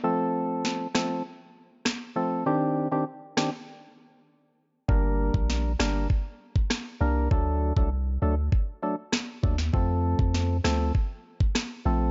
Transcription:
<<
  \new Staff \with { instrumentName = "Synth stab" } { \time 4/4 \key f \mixolydian \tempo 4 = 99 <f a c' a'>4. <f a c' a'>8 r4. <f a c' a'>8 | <ees c' d' g'>8. <ees c' d' g'>16 r8 <ees c' d' g'>16 r2 r16 | <g bes d' bes'>4. <g bes d' bes'>8 r4. <g bes d' bes'>8 | <fis a d' a'>8. <fis a d' a'>16 r8 <fis a d' a'>16 r8. <fis a d' a'>16 r8. <fis a d' a'>16 r16 |
<f a c' a'>4. <f a c' a'>8 r4. <f a c' a'>8 | }
  \new Staff \with { instrumentName = "Sub bass" } { \clef bass \time 4/4 \key f \mixolydian r1 | r1 | g,,8. bes,,8. g,,8 r4. c,8 | d,8. c,8. d,8 r4. ees,8 |
f,8. f,8. d,8 r4. bes,,8 | }
  \new DrumStaff \with { instrumentName = "Drums" } \drummode { \time 4/4 r4 sn8 <ss sn>8 r4 <ss sn>4 | r4 r8 <ss sn>8 r4 r4 | bd8. bd16 sn8 <ss sn>8 bd8. bd16 <ss sn>4 | bd8. bd16 r4 bd4 <ss sn>8 bd16 sn16 |
bd8. bd16 sn8 <ss sn>8 bd8. bd16 <ss sn>4 | }
>>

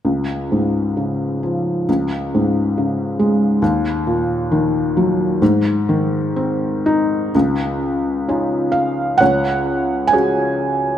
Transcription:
<<
  \new Staff \with { instrumentName = "Felt piano" } { \time 4/4 \key des \major \tempo 4 = 66 << { r1 | r1 | r4. f''8 ges''4 aes''4 | } \\ { r1 | r1 | r2 des''2 | } >> }
  \new Staff \with { instrumentName = "Felt piano" } { \clef bass \time 4/4 \key des \major des,8 aes,8 des8 f8 des,8 aes,8 des8 aes8 | ees,8 bes,8 ees8 ges8 aes,8 ees8 c'8 ees'8 | des,4 <des' ees' f'>4 des,4 <des' ges' aes'>4 | }
>>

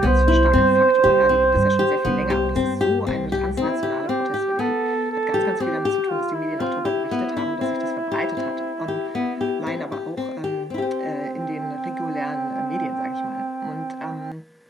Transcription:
<<
  \new Staff \with { instrumentName = "Duduk" } { \time 7/4 \key c \major \tempo 4 = 118 c''1. r4 | e'4 g'4 a'4 a'4 g'4 f'8 e'8 f'8 e'8~ | e'1. r4 | c'1.~ c'4 | }
  \new Staff \with { instrumentName = "Nylon-string guitar" } { \time 7/4 \key c \major b8 e'8 c'4 g'8 c'4 g'8 b8 g'8 c'8 g'8 c'8 g'8 | c'8 g'8 c'8 g'8 b4 r8 g'8 c'8 g'4 r8 c'8 g'8 | b8 e'8 c'4 g'8 c'4 g'8 b8 g'8 c'8 g'8 c'8 g'8 | <c' e' g' c''>1.~ <c' e' g' c''>4 | }
  \new Staff \with { instrumentName = "Upright bass" } { \clef bass \time 7/4 \key c \major c,4 g,8 r8 c,4 g,8 r8 c,4 g,4 c,4 | r1. r4 | r1. r4 | r1. r4 | }
>>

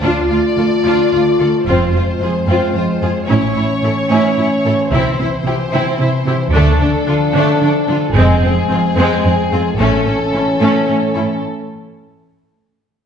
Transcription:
<<
  \new Staff \with { instrumentName = "Violin section" } { \time 3/4 \key a \minor \tempo 4 = 111 d''2. | c''2. | cis''2. | c''2. |
a'2. | aes'2. | a'2. | r2. | }
  \new Staff \with { instrumentName = "Viola section" } { \time 3/4 \key a \minor f'8 f'8 f'8 f'8 f'8 f'8 | f'8 f'8 f'8 f'8 f'8 f'8 | e'8 e'8 e'8 e'8 e'8 e'8 | e'8 e'8 e'8 e'8 e'8 e'8 |
d'8 d'8 d'8 d'8 d'8 d'8 | c'8 c'8 c'8 c'8 c'8 c'8 | cis'8 cis'8 cis'8 cis'8 cis'8 cis'8 | r2. | }
  \new Staff \with { instrumentName = "Violin section" } { \time 3/4 \key a \minor d'8 f'8 a'8 d'8 f'8 a'8 | c'8 f'8 aes'8 c'8 f'8 aes'8 | cis'8 e'8 a'8 cis'8 e'8 a'8 | c'8 e'8 g'8 c'8 e'8 g'8 |
a8 d'8 f'8 a8 d'8 f'8 | aes8 c'8 f'8 aes8 c'8 f'8 | a8 cis'8 e'8 a8 cis'8 e'8 | r2. | }
  \new Staff \with { instrumentName = "French horn section" } { \time 3/4 \key a \minor << { f'2. | c'2. | cis'2. | c'2. |
d'2. | c'2. | cis'2. | r2. | } \\ { a2. | aes2. | e2.~ | e2. |
f2. | aes2. | e2. | r2. | } >> }
  \new Staff \with { instrumentName = "Cello section" } { \clef bass \time 3/4 \key a \minor d,8 d,8 d,8 d,8 d,8 d,8 | f,8 f,8 f,8 f,8 f,8 f,8 | a,8 a,8 a,8 a,8 a,8 a,8 | c8 c8 c8 c8 c8 c8 |
d8 d8 d8 d8 d8 d8 | f,8 f,8 f,8 f,8 f,8 f,8 | a,8 a,8 a,8 a,8 a,8 a,8 | r2. | }
  \new Staff \with { instrumentName = "Double bass section" } { \clef bass \time 3/4 \key a \minor d,8 r2 r8 | f,,8 r2 r8 | a,,8 r2 r8 | c,8 r2 r8 |
d,8 r2 r8 | f,,8 r2 r8 | a,,8 r2 r8 | r2. | }
>>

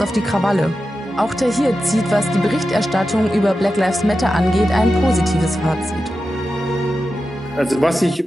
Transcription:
<<
  \new Staff \with { instrumentName = "Violin section" } { \time 4/4 \key cis \mixolydian \tempo 4 = 59 ais''8 gis''8 eis''2~ eis''8 eis''8 | fis''4. gis''8 ais''4 gis''8. eis''16 | }
  \new Staff \with { instrumentName = "Violin section" } { \time 4/4 \key cis \mixolydian ais'8 gis'8 eis'2~ eis'8 eis'8 | fis'4. gis'8 ais'4 gis'8. eis'16 | }
  \new Staff \with { instrumentName = "Viola section" } { \time 4/4 \key cis \mixolydian << { cis'4 eis'4 eis'4 gis'8 gis'8 | fis'8 dis'4. fis'4 eis'4 | } \\ { cis'4 cis'2. | ais4 ais8 b8 cis'8 cis'8 b4 | } >> }
  \new Staff \with { instrumentName = "Cello section" } { \clef bass \time 4/4 \key cis \mixolydian ais8 gis8 eis2~ eis8 eis8 | fis4. gis8 ais4 gis8. eis16 | }
  \new Staff \with { instrumentName = "Double bass section" } { \clef bass \time 4/4 \key cis \mixolydian cis,2. eis,4 | dis,2 cis,4 cis,4 | }
>>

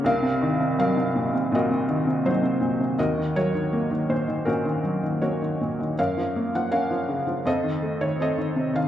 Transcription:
<<
  \new Staff \with { instrumentName = "Felt piano" } { \time 4/4 \key ees \dorian \tempo 4 = 81 << { f''4 f''4 ees''4 c''4 | ees''8 des''4 c''8 bes'4 des''4 | f''8. ges''16 f''4 ees''8. des''16 ees''8. f''16 | } \\ { bes'4 bes'4 <ges' bes'>4 <ees' ges'>4 | <ges' bes'>8 <ges' bes'>4. <des' ges'>4 <ges' bes'>4 | <bes' des''>4 <bes' des''>4 <a' c''>4 <a' c''>4 | } >> }
  \new Staff \with { instrumentName = "Felt piano" } { \clef bass \time 4/4 \key ees \dorian c,16 c16 ees16 c16 ges16 c16 bes,16 c16 bes,16 c16 ees16 c16 ges16 c16 bes,16 c16 | ees,16 ees16 ges16 ees16 bes16 ees16 bes,16 ees16 bes,16 ees16 ges16 ees16 bes16 ees16 bes,16 ees16 | ges,16 f16 bes16 f16 des'16 f16 des16 f16 f,16 ees16 a16 ees16 c'16 ees16 c16 ees16 | }
>>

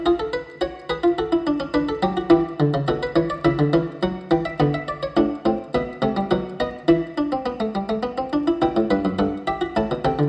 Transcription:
<<
  \new Staff \with { instrumentName = "Harpsichord" } { \time 3/4 \key b \minor \tempo 4 = 105 << { gis'16 a'16 b'8 cis''8 b'8 a'4 | b'16 a'16 g'16 fis'16 g'4 a'16 b'16 cis''16 d''16 | e''4 fis''8 g''16 e''16 fis''16 e''16 d''16 cis''16 | \key e \minor fis''4 e''4 fis''8 dis''8 |
e''2~ e''8 r8 | g''4 fis''8 e''8 a''8 g''8 | } \\ { eis'4 fis'8 gis'16 eis'16 fis'16 e'16 d'16 cis'16 | d'4 e'4 fis'4 | e'8 cis'4. b4 | d'8 c'8 b8 a16 g16 fis8 b8 |
e'8 d'16 c'16 b16 a16 g16 a16 b16 c'16 d'16 e'16 | e'8 b'8 a'8 g'16 fis'16 e'8 a'8 | } >> }
  \new Staff \with { instrumentName = "Harpsichord" } { \clef bass \time 3/4 \key b \minor r2. | r8 fis8 e8 d16 cis16 b,8 e8 | cis16 d16 e8 fis8 e8 d4 | \key e \minor a,8 a,8 b,8 c8 b,4 |
e2~ e8 r8 | b,16 a,16 g,16 fis,16 g,4 a,16 b,16 c16 d16 | }
>>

